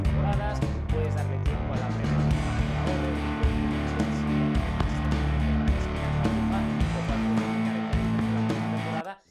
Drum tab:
CC |----------------|x---------------|----------------|x---------------|
HH |x-x-x-x-x-x-----|--o-o-o-o-o-o-o-|o-o-o-o-o-o-o-o-|--o-o-o-o-o-o-o-|
SD |---oo-------oooo|----o------oo---|----o------oo--o|----o------oo--o|
BD |o-o---o---o-----|o-o-----o-------|o-o-----o-------|o-o-----o-------|